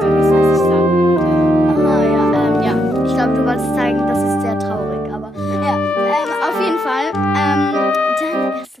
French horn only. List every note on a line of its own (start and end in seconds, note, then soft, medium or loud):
0.02 0.87 G4 medium
0.88 1.18 F4 medium
1.16 1.76 D#4 medium
1.75 2.63 D4 medium
2.63 2.94 A#3 medium
2.92 3.53 C4 medium
3.54 4.74 D4 medium
5.96 6.12 A#3 soft
6.54 6.71 A#3 soft
7.73 7.89 C4 medium
8.33 8.49 C4 medium